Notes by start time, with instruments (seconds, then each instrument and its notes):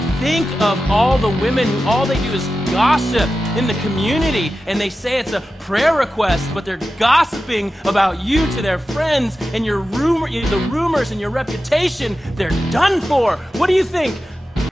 0.09 fingered electric bass F#1, distorted electric guitar F#2 C#3 F#3, kick, tambourine, crash
0.34 fingered electric bass F#1, distorted electric guitar F#2 C#3 F#3, tambourine
0.60 fingered electric bass F#2, distorted electric guitar F#2 C#3 F#3, snare, tambourine, crash
0.73 tambourine
0.86 fingered electric bass E2, distorted electric guitar F#2 C#3 F#3, kick, tambourine
1.11 fingered electric bass F#1, distorted electric guitar F#2 C#3 F#3, kick, crash
1.37 fingered electric bass C#2, distorted electric guitar F#2 C#3 F#3
1.50 tambourine
1.63 fingered electric bass F#2, distorted electric guitar F#2 C#3 F#3, snare, tambourine
1.77 snare
1.88 fingered electric bass F#1, distorted electric guitar F#2 C#3 F#3, snare, tambourine
2.02 snare, tambourine
2.13 fingered electric bass F#1, distorted electric guitar F#2 C#3 F#3, kick, snare, crash
2.41 ride
2.65 fingered electric bass B1, distorted electric guitar B2 F#3 B3, snare, ride, tambourine
2.93 ride
3.17 fingered electric bass A1, distorted electric guitar A2 E3 A3, kick, snare, ride
3.45 ride
3.69 fingered electric bass F#1, distorted electric guitar F#2 C#3 F#3, snare, tambourine
3.96 mid tom
4.09 floor tom
4.20 fingered electric bass F#1, distorted electric guitar F#2 C#3 F#3, kick, snare, crash
4.46 fingered electric bass F#1
4.72 fingered electric bass F#1, snare, crash
4.98 fingered electric bass F#1
5.24 fingered electric bass F#1, snare, crash
5.50 fingered electric bass F#1
5.76 fingered electric bass F#1, snare, crash
6.02 fingered electric bass F#1
6.28 fingered electric bass F#1, distorted electric guitar F#2 C#3 F#3, kick, snare, crash
6.53 fingered electric bass F#1
6.80 fingered electric bass F#1, snare, crash
7.05 fingered electric bass F#1
7.31 fingered electric bass F#1, snare, crash
7.57 fingered electric bass F#1
7.83 fingered electric bass F#1, snare, crash
8.09 fingered electric bass C#2
8.35 fingered electric bass B1, distorted electric guitar B2 F#3 B3, kick, snare, crash
8.60 fingered electric bass B1
8.87 fingered electric bass B1, snare, crash
9.13 fingered electric bass B1
9.39 fingered electric bass B1, snare, crash
9.64 fingered electric bass B1
9.92 fingered electric bass B1, snare, crash
10.18 fingered electric bass B1
10.43 fingered electric bass B1, distorted electric guitar B2 F#3 B3, kick, snare, crash
10.70 fingered electric bass B1
10.95 fingered electric bass B1, snare, crash
11.22 fingered electric bass B1
11.47 fingered electric bass B1, snare, crash
11.73 fingered electric bass B1
11.98 fingered electric bass B1, snare
12.23 fingered electric bass B1, mid tom
12.37 floor tom
12.50 fingered electric bass E1, distorted electric guitar E2 B2 E3, kick, snare, crash
12.75 fingered electric bass E1, tambourine
12.88 tambourine
13.01 fingered electric bass E1, snare, tambourine, crash
13.27 fingered electric bass E1, tambourine
13.53 fingered electric bass E1, snare, crash
13.66 tambourine
13.77 fingered electric bass E1, tambourine
14.04 fingered electric bass E1, snare, tambourine, crash
14.29 fingered electric bass E1, tambourine
14.56 fingered electric bass E1, distorted electric guitar E2 B2 E3, kick, snare, crash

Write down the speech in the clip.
think of all the women who all they do is gossip in the community and they say it's a prayer request, but they're gossiping about you to their friends and your rumor, the rumors and your reputation, they're done for. What do you think?